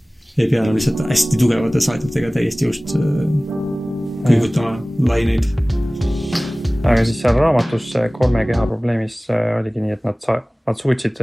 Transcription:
0.59 tine electric piano E3 A3 B3 D4
0.64 tine electric piano F#4
0.91 tine electric piano E3 A3 B3 D4
0.95 tine electric piano F#4
2.84 tine electric piano D3 G3 A#3 D4
2.89 tine electric piano G4
3.47 tine electric piano D3 G3 A#3 D4
3.52 tine electric piano G4
5.07 kick
5.26 kick
5.38 kick
5.58 kick
5.68 tine electric piano C#3 F3 G#3 C#4, kick, closed hi-hat
5.73 tine electric piano F4
5.98 tine electric piano C#3 F3 G#3 C#4, kick, closed hi-hat
6.03 tine electric piano G4
6.33 snare, closed hi-hat
6.65 kick, closed hi-hat
6.84 kick
6.97 closed hi-hat
7.27 kick, closed hi-hat
7.59 snare, closed hi-hat
7.91 closed hi-hat
8.22 tine electric piano E3 F#3 A#3 C#4, kick, closed hi-hat
8.27 tine electric piano F#4
8.51 tine electric piano E3 F#3 A#3 C#4, kick, closed hi-hat
8.55 tine electric piano F#4

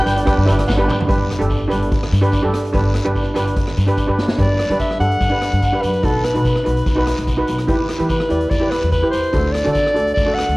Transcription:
Already playing: steel pan D4 G4, soprano saxophone G5
0.06 upright bass G1, steel pan B4, closed hi-hat, short guiro
0.17 steel pan D5, closed hi-hat
0.26 steel pan D4 G4 B4 D5, kick, cross-stick, closed hi-hat, long guiro
0.38 upright bass G2
0.45 upright bass G1, steel pan D4 G4 B4 E5, closed hi-hat, short guiro
0.59 cross-stick, closed hi-hat
0.67 upright bass G1, steel pan F#5, kick, snare, short guiro
0.77 steel pan D4 G4 B4
0.88 steel pan G5, mid tom, short guiro
1.00 floor tom
1.07 upright bass G1, steel pan D4 G4 B4, kick, closed hi-hat, long guiro
1.31 cross-stick, closed hi-hat
1.39 upright bass G1, steel pan D4 G4 A4, closed hi-hat
1.50 kick, closed hi-hat, short guiro
1.68 steel pan D4 G4 B4, closed hi-hat, short guiro
1.73 upright bass G1
1.82 closed hi-hat
1.92 kick, closed hi-hat, long guiro
2.03 cross-stick
2.12 upright bass G2, closed hi-hat, short guiro
2.21 steel pan D4 G4 B4, closed hi-hat
2.32 kick, closed hi-hat, short guiro
2.42 upright bass G2, steel pan D4 G4 A4
2.54 cross-stick, closed hi-hat
2.65 closed hi-hat
2.73 upright bass G1, steel pan D4 G4 B4, kick, closed hi-hat, long guiro
2.94 cross-stick, closed hi-hat
3.04 upright bass G1, steel pan D4 G4 B4, closed hi-hat
3.15 kick, closed hi-hat, short guiro
3.35 upright bass G1, steel pan D4 G4 B4, cross-stick, closed hi-hat, short guiro
3.47 closed hi-hat
3.56 kick, closed hi-hat, long guiro
3.67 cross-stick
3.77 upright bass G2, closed hi-hat, short guiro
3.86 steel pan D4 G4 B4, closed hi-hat
3.97 kick, closed hi-hat, short guiro
4.07 upright bass G2, steel pan D4 G4 B4
4.19 snare
4.28 snare
4.38 upright bass G2, steel pan D4 G4 B4, soprano saxophone D5, kick, closed hi-hat, long guiro
4.59 cross-stick, closed hi-hat
4.70 upright bass G3, steel pan D4 G4 B4, closed hi-hat
4.80 soprano saxophone E5, kick, closed hi-hat, short guiro
4.91 cross-stick
5.00 upright bass G2, steel pan D4 G4 A4, soprano saxophone F#5, closed hi-hat
5.11 closed hi-hat
5.21 upright bass G2, kick, closed hi-hat, short guiro, long guiro
5.30 steel pan D4 G4 B4
5.42 cross-stick, closed hi-hat
5.53 upright bass G2, closed hi-hat
5.62 kick, closed hi-hat, short guiro
5.72 steel pan D4 G4 B4
5.82 upright bass F#2, soprano saxophone B4, closed hi-hat, short guiro
5.94 closed hi-hat
6.03 upright bass B1, steel pan D#4 F#4 B4, soprano saxophone A4, kick, closed hi-hat, long guiro
6.24 soprano saxophone B4, cross-stick, closed hi-hat
6.34 upright bass B2, steel pan D#4 F#4 B4, closed hi-hat
6.45 kick, closed hi-hat, short guiro
6.56 cross-stick
6.64 upright bass B1, steel pan D#4 F#4 B4, closed hi-hat
6.77 closed hi-hat
6.86 upright bass B1, kick, closed hi-hat, short guiro, long guiro
6.95 steel pan D#4 F#4 B4
7.07 cross-stick, closed hi-hat
7.17 upright bass B1, closed hi-hat
7.27 kick, closed hi-hat, short guiro
7.37 steel pan D#4 F#4 B4
7.47 upright bass B1, closed hi-hat, short guiro
7.59 cross-stick, closed hi-hat
7.67 upright bass E2, steel pan E4 G4 B4, kick, closed hi-hat, long guiro
7.89 cross-stick, closed hi-hat
7.99 upright bass E3, steel pan E4 G4 B4, closed hi-hat
8.09 soprano saxophone B4, kick, closed hi-hat, short guiro
8.20 cross-stick
8.29 upright bass E2, steel pan E4 G4 D5, closed hi-hat
8.41 closed hi-hat
8.50 upright bass E2, soprano saxophone D5, kick, closed hi-hat, short guiro, long guiro
8.60 steel pan E4 G4 B4
8.70 soprano saxophone B4, cross-stick, closed hi-hat
8.82 upright bass E2, closed hi-hat
8.92 soprano saxophone B4, kick, closed hi-hat, short guiro
9.02 steel pan E4 G4 B4
9.11 upright bass E2, soprano saxophone C5, closed hi-hat, short guiro
9.23 closed hi-hat
9.33 upright bass D2, steel pan D4 F#4 A4, kick, closed hi-hat, long guiro
9.52 soprano saxophone D5, cross-stick, closed hi-hat
9.64 upright bass D3, steel pan D4 F#4 A4, closed hi-hat
9.72 soprano saxophone D5, kick, closed hi-hat, short guiro
9.86 cross-stick
9.94 upright bass D2, steel pan D4 F#4 A4, closed hi-hat
10.07 closed hi-hat
10.14 upright bass D2, soprano saxophone D5, kick, closed hi-hat, short guiro, long guiro
10.26 steel pan D4 F#4 A4
10.34 soprano saxophone F#5
10.39 cross-stick, closed hi-hat
10.49 upright bass D2, closed hi-hat

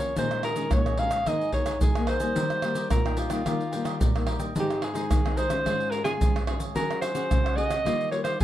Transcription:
Already playing: nylon-string guitar F2 F3 A#3 C#4, alto saxophone C#5
0.00 cavaquinho A#4 C#5 F5, pandeiro, shaker
0.16 nylon-string guitar A#2 D#3 G#3 C#4, cavaquinho D#4 G#4 C#5 D#5, alto saxophone C5, pandeiro, shaker, surdo
0.31 pandeiro, tamborim, shaker
0.42 cavaquinho D#4 G#4 C#5 D#5, alto saxophone A#4, pandeiro, tamborim
0.55 nylon-string guitar D#3 G#3 C#4, cavaquinho D#4 G#4 C#5 D#5, pandeiro, shaker
0.71 nylon-string guitar A#2, alto saxophone C#5, pandeiro, tamborim, shaker, surdo
0.86 cavaquinho G#4 C#5 D#5, pandeiro, tamborim, shaker
0.97 nylon-string guitar D#3 G#3 C#4, cavaquinho D#4 G#4 C#5 D#5, alto saxophone F5, pandeiro
1.10 cavaquinho G#4 C#5 D#5, pandeiro, tamborim, shaker
1.26 nylon-string guitar G#2 D#3 A#3 D#4, cavaquinho G#4 A#4 D#5 G#5, alto saxophone D#5, pandeiro, tamborim, shaker, surdo
1.41 pandeiro, shaker
1.52 nylon-string guitar D#3 A#3 D#4, cavaquinho G#4 A#4 D#5 G#5, alto saxophone C#5, pandeiro, surdo
1.66 cavaquinho G#4 A#4 D#5 G#5, pandeiro, tamborim, shaker
1.81 nylon-string guitar D#3, cavaquinho G#4 A#4 D#5 G#5, alto saxophone G#4, pandeiro, shaker, surdo
1.95 nylon-string guitar D#3 A#3 D#4, pandeiro, tamborim, shaker
2.07 cavaquinho G#4 A#4 D#5 G#5, alto saxophone C5, pandeiro, tamborim
2.20 nylon-string guitar G3 A#3 D#4, cavaquinho A#4 D#5 G#5, pandeiro, shaker
2.35 nylon-string guitar D#3, cavaquinho G4 A#4 D#5 G5, pandeiro, shaker, surdo
2.50 pandeiro, tamborim, shaker
2.62 nylon-string guitar G3 A#3 D#4, cavaquinho G4 A#4 D#5 G5, pandeiro, tamborim, shaker
2.75 cavaquinho G4 A#4 D#5 G5, pandeiro, shaker
2.90 nylon-string guitar A#2, alto saxophone A#4, pandeiro, tamborim, shaker, surdo
3.06 nylon-string guitar G3 A#3 D#4, cavaquinho A#4 D#5 G5, pandeiro, tamborim, shaker
3.17 alto saxophone F4, cavaquinho G4 A#4 D#5 G5, pandeiro, shaker
3.30 nylon-string guitar G3 A#3 D#4, cavaquinho A#4 D#5 G5, pandeiro, tamborim, shaker
3.46 nylon-string guitar D#3 G3 A#3 D#4, cavaquinho G4 A#4 D#5 G5, pandeiro, tamborim, shaker, surdo
3.61 pandeiro, shaker
3.72 nylon-string guitar G3 A#3 D#4, cavaquinho G4 A#4 D#5 G5, pandeiro, shaker
3.85 cavaquinho G4 A#4 D#5 G5, pandeiro, tamborim, shaker
3.99 nylon-string guitar A#2, cavaquinho G4 A#4 D#5 G5, pandeiro, shaker, surdo
4.16 nylon-string guitar G3 A#3 D#4, pandeiro, tamborim, shaker
4.26 cavaquinho G4 A#4 D#5 G5, pandeiro, tamborim
4.39 cavaquinho A#4 D#5 G5, pandeiro, shaker
4.55 nylon-string guitar G#2 G#3 C4 D#4, cavaquinho D#4 G#4 C5 D#5, pandeiro, shaker, surdo
4.59 alto saxophone G4
4.70 pandeiro, tamborim, shaker
4.81 cavaquinho D#4 G#4 C5 D#5, alto saxophone G#4, pandeiro, tamborim
4.94 nylon-string guitar G#3 C4 D#4, cavaquinho D#4 G#4 C5 D#5, pandeiro, shaker
5.11 nylon-string guitar D#3, pandeiro, tamborim, shaker, surdo
5.25 nylon-string guitar G#3 C4 D#4, cavaquinho G#4 C5 D#5, pandeiro, tamborim, shaker
5.37 cavaquinho D#4 G#4 C5 D#5, alto saxophone C5, pandeiro, shaker
5.49 nylon-string guitar G#3 C#4 F4, cavaquinho G#4 D#5, pandeiro, tamborim, shaker
5.65 nylon-string guitar G#2, cavaquinho F4 G#4 C#5 F5, pandeiro, tamborim, shaker, surdo
5.80 pandeiro, shaker
5.91 cavaquinho F4 G#4 C#5 F5, alto saxophone A#4, pandeiro
6.04 nylon-string guitar G#3 C#4 F4, cavaquinho F4 G#4 C#5 F5, alto saxophone G#4, pandeiro, tamborim, shaker
6.20 nylon-string guitar G#2, cavaquinho F4 G#4 C#5 F5, pandeiro, shaker, surdo
6.36 pandeiro, tamborim, shaker
6.47 nylon-string guitar G#3 C#4 F4, cavaquinho F4 G#4 C#5 F5, pandeiro, tamborim
6.59 cavaquinho G#4 C#5 F5, pandeiro, shaker
6.75 nylon-string guitar F#3 C#4 F#4 G#4, cavaquinho F#4 G#4 C#5 F#5, alto saxophone A#4, pandeiro, shaker, surdo
6.91 pandeiro, tamborim, shaker
7.01 cavaquinho F#4 G#4 C#5 F#5, alto saxophone C5, pandeiro, tamborim, shaker
7.14 nylon-string guitar C#4 F#4 G#4, cavaquinho F#4 G#4 C#5 F#5, pandeiro, shaker
7.30 nylon-string guitar C#3, pandeiro, tamborim, shaker, surdo
7.44 cavaquinho G#4 C#5 F#5, pandeiro, tamborim, shaker
7.55 nylon-string guitar C#4 F#4 G#4, cavaquinho F#4 G#4 C#5 F#5, alto saxophone D#5, pandeiro
7.68 cavaquinho G#4 C#5 F#5, pandeiro, tamborim, shaker
7.84 nylon-string guitar D#3 G3 A#3 F4, cavaquinho F4 G4 D#5 F5, pandeiro, tamborim, shaker, surdo
8.01 pandeiro, shaker
8.11 nylon-string guitar G3 A#3 F4, cavaquinho F4 G4 D#5 F5, alto saxophone C#5, pandeiro
8.24 cavaquinho F4 G4 D#5 F5, alto saxophone C5, pandeiro, tamborim, shaker
8.39 nylon-string guitar A#2, cavaquinho F4 G4, pandeiro, shaker, surdo

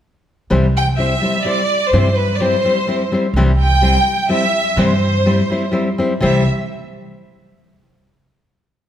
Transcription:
0.50 upright bass C2, nylon-string guitar C3 E3 G3 C4 E4 C5
0.77 violin section G5
0.97 nylon-string guitar G3 C4 E4 C5, violin section E5
1.21 nylon-string guitar G3 C4 E4 C5
1.43 nylon-string guitar G3 C4 E4 C5, violin section D5
1.89 violin section C5
1.93 upright bass G2, nylon-string guitar C3 E3 G3 C4 E4 C5
2.15 violin section B4
2.35 violin section D5
2.39 nylon-string guitar G3 C4 E4 C5, violin section C5
2.65 nylon-string guitar G3 C4 E4 C5
2.87 nylon-string guitar G3 C4 E4 C5
3.12 nylon-string guitar G3 C4 E4 C5
3.34 upright bass C2, nylon-string guitar C3 E3 G3 C4 E4 C5
3.61 violin section G5
3.82 nylon-string guitar G3 C4 E4 C5
4.29 nylon-string guitar G3 C4 E4 C5, violin section E5
4.76 upright bass G2, nylon-string guitar C3 E3 G3 C4 E4 C5
4.80 violin section C5
5.26 nylon-string guitar G3 C4 E4 C5
5.50 nylon-string guitar G3 C4 E4 C5
5.72 nylon-string guitar G3 C4 E4 C5
5.98 nylon-string guitar G3 C4 E4 C5
6.20 upright bass C2, nylon-string guitar C3 E3 G3 C4 E4 C5, violin section E5

